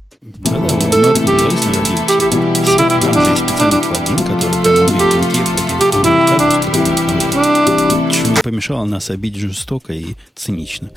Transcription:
0.44 C3 E3 A3 E4 A4, closed hi-hat
0.69 closed hi-hat
0.81 closed hi-hat
0.92 A4, closed hi-hat
1.04 closed hi-hat
1.14 C3 E3 A3 E4, closed hi-hat
1.27 G4, closed hi-hat
1.39 closed hi-hat
1.50 closed hi-hat
1.62 closed hi-hat
1.74 closed hi-hat
1.85 closed hi-hat
1.97 closed hi-hat
2.08 G4, closed hi-hat
2.20 G4, closed hi-hat
2.31 B2 E3 G3 E4 G4, closed hi-hat
2.55 closed hi-hat
2.67 G4, closed hi-hat
2.78 E4, closed hi-hat
2.90 E4, closed hi-hat
3.00 B2 E3 G3 E4, closed hi-hat
3.13 D4, closed hi-hat
3.25 closed hi-hat
3.36 closed hi-hat
3.48 closed hi-hat
3.60 D4, closed hi-hat
3.71 D4, closed hi-hat
3.83 closed hi-hat
3.95 closed hi-hat
4.06 closed hi-hat
4.17 C3 F3 A3 F4 A4, closed hi-hat
4.41 closed hi-hat
4.53 closed hi-hat
4.64 A4, closed hi-hat
4.76 closed hi-hat
4.86 C3 F3 A3 F4, closed hi-hat
4.99 G4, closed hi-hat
5.11 closed hi-hat
5.23 closed hi-hat
5.34 closed hi-hat
5.46 closed hi-hat
5.57 closed hi-hat
5.69 closed hi-hat
5.80 G4, closed hi-hat
5.92 G4, closed hi-hat
6.03 C3 E3 G3 E4 G4, closed hi-hat
6.27 closed hi-hat
6.39 D4, closed hi-hat
6.50 closed hi-hat
6.62 closed hi-hat
6.72 C3 E3 G3 E4, closed hi-hat
6.85 closed hi-hat
6.97 closed hi-hat
7.09 closed hi-hat
7.20 closed hi-hat
7.32 D4, closed hi-hat
7.44 closed hi-hat
7.55 closed hi-hat
7.66 C3 E3 G3 G4, closed hi-hat
7.78 closed hi-hat
7.89 C3 E3 A3 E4 A4, closed hi-hat
8.13 open hi-hat
8.25 closed hi-hat
8.36 A4, clap, closed hi-hat

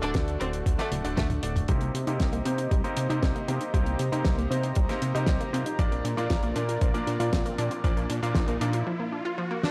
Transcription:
Already playing: D4 F#4 A4
0.02 D1 D3 A3 D4 F#4 D5, closed hi-hat
0.14 D2, kick, snare, closed hi-hat
0.28 closed hi-hat
0.40 D1 D3 A3 C4 D4 F#4 D5, closed hi-hat
0.53 closed hi-hat
0.66 D2, kick, closed hi-hat
0.78 D3 A3 D4 F#4 D5, snare, closed hi-hat
0.92 D1, closed hi-hat, high tom
1.04 D1 D3 A3 D4 F#4 D5, closed hi-hat
1.17 D2 A3, kick, snare, closed hi-hat, mid tom
1.30 closed hi-hat, mid tom
1.43 D1 A3 D4 F#4 D5, closed hi-hat
1.56 closed hi-hat, mid tom
1.68 C2 C3 G3 A#3 D#4 G4 C5 D#5 A#5, kick, closed hi-hat, riser
1.81 A#3, closed hi-hat
1.94 C3 C4, closed hi-hat
2.07 C3 A#3 D#4 G4 C5, closed hi-hat
2.20 C2 G3, kick, snare, closed hi-hat
2.32 A#3, closed hi-hat
2.45 C3 A#3 C4 D#4 G4 C5, closed hi-hat
2.58 D#4, closed hi-hat
2.71 C2 G3, kick, closed hi-hat
2.84 C3 A#3 D#4 G4 C5, closed hi-hat
2.97 C3 C4, closed hi-hat
3.10 C3 A#3 D#4 G4 C5, closed hi-hat
3.22 C2 G3, kick, snare, closed hi-hat
3.35 A#3, closed hi-hat
3.48 C3 A#3 C4 D#4 G4 C5, closed hi-hat
3.61 D#4, closed hi-hat
3.74 C2 C3 G3 A#3 D#4 G4 C5, kick, closed hi-hat
3.86 A#3, closed hi-hat
3.99 C3 C4, closed hi-hat
4.12 C3 A#3 D#4 G4 C5, closed hi-hat
4.25 C2 G3, kick, snare, closed hi-hat
4.38 A#3, closed hi-hat
4.51 C3 A#3 C4 D#4 G4 C5, closed hi-hat
4.63 D#4, closed hi-hat
4.75 C2 G3, kick, closed hi-hat
4.89 C3 A#3 D#4 G4 C5, snare, closed hi-hat
5.02 C3 C4, closed hi-hat
5.15 C3 A#3 D#4 G4 C5, closed hi-hat
5.26 C2 G3, kick, snare, closed hi-hat
5.40 A#3, closed hi-hat
5.53 A#2 C3 A#3 C4 D#4 G4 C5, closed hi-hat
5.66 D#4, closed hi-hat
5.79 A#1 A#2 F3 A#3 D4 F4 A#4 D5, kick, closed hi-hat
5.92 A#3, closed hi-hat
6.04 A#2 D4, closed hi-hat
6.17 A#2 A#3 D4 F4 D5, closed hi-hat
6.30 A#1 F3, kick, snare, closed hi-hat
6.43 A#3, closed hi-hat
6.56 A#2 A#3 D4 F4 D5, closed hi-hat
6.69 F4, closed hi-hat
6.81 A#1 F3, kick, closed hi-hat
6.94 A#2 A#3 D4 F4 D5, closed hi-hat
7.07 A#2 D4, closed hi-hat
7.20 A#2 A#3 D4 F4 D5, closed hi-hat
7.33 A#1 F3, kick, snare, closed hi-hat
7.45 A#3, closed hi-hat
7.58 A#2 A#3 D4 F4 D5, closed hi-hat
7.71 F4, closed hi-hat
7.84 A#1 A#2 F3 A#3 D4 F4 D5, kick, closed hi-hat
7.97 A#3, closed hi-hat
8.10 A#2 D4, closed hi-hat
8.23 A#2 A#3 D4 F4 D5, closed hi-hat
8.35 A#1 F3, kick, snare, closed hi-hat
8.48 A#3, closed hi-hat
8.61 A#2 A#3 D4 F4 D5, closed hi-hat
8.73 F4, closed hi-hat
8.87 F3
9.00 A#3
9.12 D4
9.25 F4
9.38 F3
9.51 A#3
9.63 D4, snare

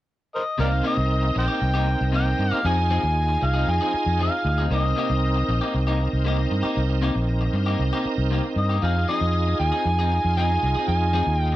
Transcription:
0.35 A#4 C5 D#5
0.58 C2 C3 A#3 C4 D#4 G4 A#4 D5 F5
0.71 muted clean electric guitar stroke
0.83 C3 A#3 D#4 G4 D#5
0.97 C2, muted clean electric guitar stroke
1.23 muted clean electric guitar stroke
1.35 A#1 C5 D#5 G5, muted clean electric guitar stroke
1.48 A#3 D#4 G4
1.61 C2, muted clean electric guitar stroke
1.74 C3 A#3 D#4 G4
1.87 muted clean electric guitar stroke
2.01 C2
2.12 C3 A#3 D#4 G4 G5
2.26 muted clean electric guitar stroke
2.39 G2, muted clean electric guitar stroke
2.51 A#3 D#4 G4 F5, muted fingered electric bass stroke
2.65 F2 F3 C4 D#4 F4 G#4 G#5
2.77 muted clean electric guitar stroke
2.90 F3 C4 D#4 G#4
3.03 D#2, muted clean electric guitar stroke
3.28 muted clean electric guitar stroke
3.42 C2 F5, muted clean electric guitar stroke
3.54 C4 D#4 G#4
3.67 F2 G#5, muted clean electric guitar stroke
3.81 F3 C4 D#4 G#4
3.94 muted fingered electric bass stroke, muted clean electric guitar stroke
4.06 F2
4.19 F3 C4 D#4 G#4 F5
4.33 muted clean electric guitar stroke
4.45 D2, muted clean electric guitar stroke
4.58 C4 D#4 G#4
4.70 C2 C3 A#3 C4 D#4 G4 A#4 D#5
4.84 muted clean electric guitar stroke
4.96 C3 A#3 D#4 G4
5.10 C2, muted clean electric guitar stroke
5.36 muted clean electric guitar stroke
5.49 A#1, muted clean electric guitar stroke
5.61 A#3 D#4 G4
5.74 C2, muted clean electric guitar stroke
5.87 C3 A#3 D#4 G4
6.00 muted clean electric guitar stroke
6.13 C2
6.25 C3 A#3 D#4 G4
6.39 muted clean electric guitar stroke
6.51 G2, muted clean electric guitar stroke
6.63 A#3 D#4 G4, muted fingered electric bass stroke
6.77 C2
6.90 muted clean electric guitar stroke
7.02 C3 A#3 D#4 G4
7.15 A#1, muted clean electric guitar stroke
7.41 muted clean electric guitar stroke
7.53 G2, muted clean electric guitar stroke
7.66 A#3 D#4 G4
7.79 C2, muted clean electric guitar stroke
7.93 C3 A#3 D#4 G4
8.05 muted fingered electric bass stroke, muted clean electric guitar stroke
8.18 C2
8.31 C3 A#3 D#4 G4
8.44 muted clean electric guitar stroke
8.56 G2 D#5, muted clean electric guitar stroke
8.69 A#3 D#4 G4
8.81 F2 F3 C4 D#4 F4 G#4 F5
8.96 muted clean electric guitar stroke
9.08 F3 C4 D#4 G#4 D#5
9.21 F2, muted clean electric guitar stroke
9.47 muted clean electric guitar stroke
9.60 D#2 G#5, muted clean electric guitar stroke
9.72 C4 D#4 G#4
9.85 F2, muted clean electric guitar stroke
9.99 F3 C4 D#4 G#4
10.12 muted clean electric guitar stroke
10.25 F2
10.37 F3 C4 D#4 G#4 G#5
10.50 muted clean electric guitar stroke
10.63 C2, muted clean electric guitar stroke
10.75 C4 D#4 G#4, muted fingered electric bass stroke
10.88 F2 G#5
11.01 muted clean electric guitar stroke
11.13 F3 C4 D#4 G#4
11.27 D#2, muted clean electric guitar stroke
11.39 G5
11.52 muted clean electric guitar stroke

